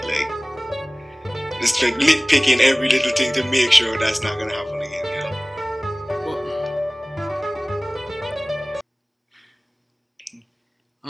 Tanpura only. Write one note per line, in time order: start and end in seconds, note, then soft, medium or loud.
0.00 1.76 D2 medium
0.00 0.32 A2 medium
0.00 0.79 D3 medium
0.33 2.26 A2 medium
0.79 1.29 D3 medium
1.29 2.74 D3 medium
1.77 3.71 D2 medium
2.26 4.17 A2 medium
2.74 3.23 D3 medium
3.23 4.67 D3 medium
3.71 5.62 D2 medium
4.18 6.09 A2 medium
4.67 5.14 D3 medium
5.14 6.58 D3 medium
5.62 7.51 D2 medium
6.10 7.97 A2 medium
6.58 7.05 D3 medium
7.05 8.45 D3 medium
7.51 8.81 D2 medium
7.98 8.81 A2 medium
8.45 8.81 D3 medium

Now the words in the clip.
Like just like nitpicking every little thing to make sure that's not gonna happen again. You know. But